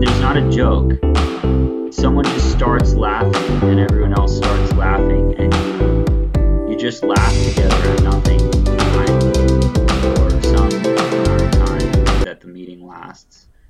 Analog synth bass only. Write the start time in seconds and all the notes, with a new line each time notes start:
0.07 G1
0.34 C2
0.62 C2
1.03 D2
1.44 C2
1.98 B1
2.39 C2
2.53 E1
2.66 F#1
2.80 G1
3.21 G2
3.48 G1
3.62 G2
3.89 G2
4.03 G2
4.30 G1
4.43 G1
4.71 F#1
4.98 E1
5.39 E1
5.80 A1
6.35 G1
7.16 G1
7.57 F#1
7.71 G1
7.98 G1
8.25 A1
8.53 G1
8.80 G1
9.07 C2
9.35 C2
9.75 B1
9.89 C2
10.16 C2
10.44 B1
11.25 F#1
11.53 G1
11.94 F#1
12.07 G1